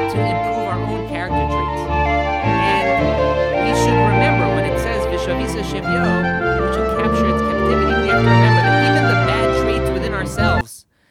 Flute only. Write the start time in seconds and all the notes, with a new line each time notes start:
Already playing: G5
0.16 F5
1.30 A5
1.50 C6
1.68 A#5
1.88 A5
2.06 F5
2.25 G5
2.44 A5
2.81 F5
3.00 E5
3.18 C5
3.37 D5
3.54 G5
3.73 A#5
3.91 A5
4.11 G5
4.50 D5
4.69 C5